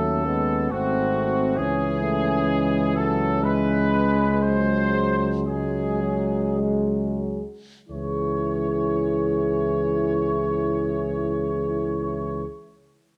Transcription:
0.00 0.67 D#2 soft
0.00 0.25 F#3 soft
0.00 0.28 A3 soft
0.00 0.69 C#4 soft
0.00 0.70 A4 medium
0.27 0.70 G#3 soft
0.27 0.74 B3 soft
0.70 1.60 G#1 soft
0.70 1.59 A3 soft
0.70 1.56 C4 soft
0.70 1.60 C4 medium
0.70 1.57 F#4 medium
1.56 7.46 C#2 soft
1.56 4.12 E3 medium
1.56 4.25 C#4 soft
1.56 2.02 C#4 medium
1.56 2.94 G#4 medium
2.03 2.50 A3 soft
2.48 2.96 G#3 soft
2.95 3.45 F#3 soft
2.95 3.43 A4 medium
3.43 5.14 G#3 medium
3.43 4.42 B4 medium
4.42 5.42 F#3 soft
4.42 5.44 G#3 soft
4.42 5.29 C5 medium
5.46 7.41 F#3 soft
5.46 6.03 G#3 soft
5.46 7.42 G#3 soft
5.46 6.57 G#4 soft
6.01 6.62 F#3 soft
6.60 7.24 G#3 soft
7.89 12.44 C#2 soft
7.89 12.43 E3 soft
7.89 12.44 E4 soft
7.89 12.44 G#4 soft
7.89 12.44 C#5 soft

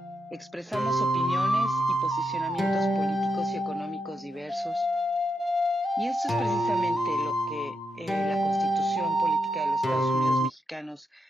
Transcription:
0.00 1.67 F3 medium
0.73 3.55 C3 medium
0.73 1.22 C6 medium
1.21 1.67 D6 medium
1.65 2.13 C6 medium
2.11 2.58 A#5 medium
2.57 5.39 G3 medium
2.57 4.01 G5 medium
4.49 5.36 F5 medium
5.39 5.86 F5 medium
5.85 6.30 G5 medium
6.28 8.97 A#2 medium
6.28 6.40 A#5 medium
6.39 6.44 G5 medium
6.39 6.98 A#5 loud
6.97 7.65 C6 medium
8.07 10.50 G3 medium
8.07 8.98 G5 medium
8.97 9.41 A#5 medium
9.42 9.83 A#5 medium
9.83 10.50 C3 medium
9.83 10.50 C6 loud

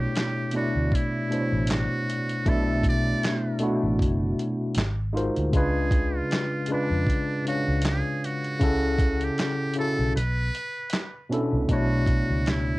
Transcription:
0.00 0.40 B2 loud
0.00 0.40 A3 loud
0.00 0.41 D4 medium
0.00 0.41 E4 medium
0.00 0.54 G4 medium
0.00 0.45 C#5 loud
0.00 2.49 E5 medium
0.15 snare loud
0.15 clap loud
0.15 closed hi-hat medium
0.51 1.22 B2 medium
0.51 1.22 A3 medium
0.51 1.23 D4 medium
0.51 closed hi-hat medium
0.56 1.23 E4 medium
0.56 0.96 F#4 medium
0.56 1.24 D5 medium
0.75 0.90 D2 medium
0.92 1.70 E4 medium
0.92 kick medium
0.92 closed hi-hat medium
1.29 2.33 B2 medium
1.29 2.33 A3 medium
1.29 2.34 D4 medium
1.29 2.34 E4 medium
1.29 closed hi-hat medium
1.33 1.39 C5 medium
1.40 2.38 C#5 medium
1.52 1.85 A1 medium
1.67 snare loud
1.67 clap loud
1.67 closed hi-hat medium
1.71 2.50 F#4 medium
2.10 closed hi-hat medium
2.29 closed hi-hat soft
2.45 3.12 B1 medium
2.45 3.49 B2 loud
2.45 3.49 A3 medium
2.45 3.49 D4 medium
2.45 3.50 E4 medium
2.45 2.86 A4 loud
2.45 3.50 E5 loud
2.45 kick loud
2.45 closed hi-hat medium
2.84 kick loud
2.84 closed hi-hat medium
2.89 3.59 D5 loud
3.23 snare loud
3.23 clap medium
3.23 closed hi-hat medium
3.59 4.75 B2 medium
3.59 4.76 A3 medium
3.59 4.77 D4 medium
3.59 4.77 E4 medium
3.59 closed hi-hat medium
3.63 4.78 F#4 loud
3.83 3.98 A1 medium
3.99 4.33 F#1 loud
3.99 kick medium
3.99 closed hi-hat medium
4.39 closed hi-hat medium
4.75 5.28 G#1 medium
4.75 snare loud
4.75 clap medium
4.75 closed hi-hat medium
5.13 5.48 G#3 medium
5.13 5.49 D#4 medium
5.13 5.49 F4 medium
5.13 5.50 F#4 medium
5.13 5.50 A#4 medium
5.17 5.50 C5 medium
5.17 closed hi-hat medium
5.36 5.52 D2 medium
5.36 closed hi-hat soft
5.52 6.20 C#2 loud
5.52 6.56 C#3 medium
5.52 6.56 G#3 medium
5.52 6.57 D4 medium
5.52 6.58 F4 medium
5.52 kick loud
5.52 closed hi-hat medium
5.57 6.18 G#4 medium
5.57 6.58 B4 loud
5.91 kick loud
5.91 closed hi-hat medium
6.16 6.70 F4 medium
6.31 snare loud
6.31 clap medium
6.31 closed hi-hat medium
6.66 7.37 C#3 medium
6.66 7.38 G#3 medium
6.66 closed hi-hat medium
6.70 7.38 D4 medium
6.70 7.43 D4 loud
6.70 7.39 F4 medium
6.70 7.39 B4 medium
6.91 7.05 F2 medium
7.07 kick medium
7.07 closed hi-hat medium
7.45 8.48 C#3 medium
7.45 8.49 G#3 medium
7.45 8.49 D4 medium
7.45 7.83 F#4 loud
7.45 8.50 C#5 medium
7.45 8.50 F5 medium
7.45 closed hi-hat medium
7.68 8.01 C#2 medium
7.82 snare loud
7.82 clap loud
7.82 closed hi-hat medium
7.87 8.27 G#4 loud
8.24 9.26 F#4 loud
8.24 closed hi-hat medium
8.45 closed hi-hat soft
8.59 9.28 C#2 loud
8.59 9.63 C#3 loud
8.59 9.64 C#4 medium
8.59 9.64 E4 medium
8.59 9.65 F#5 medium
8.59 kick loud
8.59 closed hi-hat medium
8.64 9.65 A4 loud
8.99 kick loud
8.99 closed hi-hat medium
9.21 9.78 G4 loud
9.21 closed hi-hat soft
9.38 snare loud
9.38 clap loud
9.38 closed hi-hat medium
9.74 10.15 C#3 medium
9.74 10.15 C#4 medium
9.74 closed hi-hat medium
9.78 10.16 E4 medium
9.78 10.16 F#4 medium
9.78 10.14 A4 loud
9.78 10.17 A4 medium
9.99 10.13 B1 medium
10.16 10.49 B1 loud
10.16 11.27 B4 loud
10.16 closed hi-hat medium
10.55 closed hi-hat medium
10.90 snare loud
10.90 clap medium
10.90 closed hi-hat medium
11.29 11.64 B2 medium
11.29 11.65 B3 medium
11.29 11.65 C#4 medium
11.29 11.66 D4 medium
11.29 11.66 E4 medium
11.29 closed hi-hat medium
11.34 11.66 A4 medium
11.53 11.67 C2 medium
11.69 12.21 B1 medium
11.69 12.72 B2 medium
11.69 12.73 A3 medium
11.69 12.73 D4 medium
11.69 12.73 E4 medium
11.69 12.50 F#4 loud
11.69 kick medium
11.69 closed hi-hat medium
11.73 12.74 C#5 loud
12.06 kick loud
12.06 closed hi-hat medium
12.30 12.79 C#2 medium
12.46 12.79 E4 medium
12.46 snare loud
12.46 clap medium
12.46 closed hi-hat medium

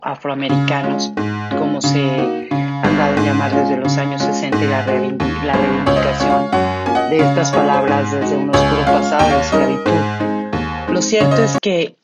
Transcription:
0.49 0.78 C#3 medium
0.83 1.02 G#3 soft
0.83 1.02 C#4 soft
0.83 1.02 F4 soft
1.17 1.46 G#2 medium
1.51 1.69 G#3 soft
1.51 1.70 C#4 soft
1.51 1.69 F4 soft
1.84 2.12 C#3 medium
2.18 2.36 A#3 soft
2.18 2.36 D#4 soft
2.18 2.37 F#4 soft
2.51 2.80 C#3 medium
2.84 3.11 G1 medium
2.84 3.11 G2 medium
3.17 3.46 G#2 medium
3.52 3.70 G#3 soft
3.52 3.71 C#4 soft
3.52 3.71 F4 medium
3.85 4.13 C#3 medium
4.20 4.38 G#3 soft
4.20 4.38 C#4 soft
4.20 4.38 F4 soft
4.52 4.81 G#2 medium
4.87 5.05 G#3 soft
4.87 5.05 C4 soft
4.87 5.06 F#4 soft
5.20 5.48 D#2 medium
5.53 5.80 G1 medium
5.53 5.80 G2 medium
5.53 5.85 G#4 soft
5.53 5.81 C5 medium
5.86 6.15 C#2 medium
5.86 5.96 C#5 medium
5.96 6.18 C5 soft
5.96 6.16 D#5 medium
6.20 6.38 G#3 soft
6.20 6.38 C#4 soft
6.20 6.39 F4 soft
6.20 6.30 C#5 medium
6.30 6.52 C#5 medium
6.30 6.50 F5 medium
6.52 6.81 F#2 medium
6.52 6.84 C#5 soft
6.52 6.81 F#5 medium
6.86 7.04 A#3 soft
6.86 7.04 C#4 soft
6.86 7.05 F4 soft
6.86 6.96 G#5 medium
6.95 7.18 D#5 soft
6.95 7.15 F#5 medium
7.19 7.47 C#3 medium
7.19 7.51 C#5 medium
7.19 7.48 F5 medium
7.53 7.72 G#3 soft
7.53 7.72 C#4 soft
7.53 7.72 F4 soft
7.53 7.72 G#4 medium
7.53 7.70 C#5 medium
7.73 8.05 G#4 soft
7.73 8.02 C5 medium
7.88 8.15 G#2 medium
8.21 8.39 G#3 soft
8.21 8.39 D#4 soft
8.21 8.40 F#4 soft
8.53 8.82 C#2 medium
8.53 8.85 G#4 medium
8.53 8.81 C#5 loud
8.87 9.05 G#3 soft
8.87 9.05 C#4 medium
8.87 9.05 F4 medium
8.87 9.18 C#5 medium
8.87 9.15 F5 loud
9.19 9.48 D#2 medium
9.19 9.29 G5 medium
9.30 9.52 C#5 medium
9.30 9.50 F5 medium
9.52 9.71 G3 soft
9.52 9.71 C#4 soft
9.52 9.71 D#4 soft
9.52 9.84 A#4 medium
9.52 9.81 D#5 medium
9.86 10.14 G#2 medium
9.86 11.03 G#4 medium
9.86 10.88 C5 medium
10.20 10.38 G#3 soft
10.20 10.38 C4 soft
10.20 10.38 D#4 soft
10.53 10.81 D#2 medium
10.87 11.05 G#3 soft
10.87 11.06 C4 soft
10.87 11.06 D#4 soft
11.20 11.48 C#3 medium
11.20 11.30 C#5 medium
11.31 11.53 C5 soft
11.31 11.50 D#5 medium
11.54 11.58 G#3 soft
11.54 11.58 C#4 soft
11.54 11.58 F4 soft
11.54 11.58 C#5 medium

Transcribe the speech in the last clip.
afroamericanos, como se han dado en llamar desde los años 60 y la, la reivindicación de estas palabras desde un oscuro pasado de esclavitud. Lo cierto es que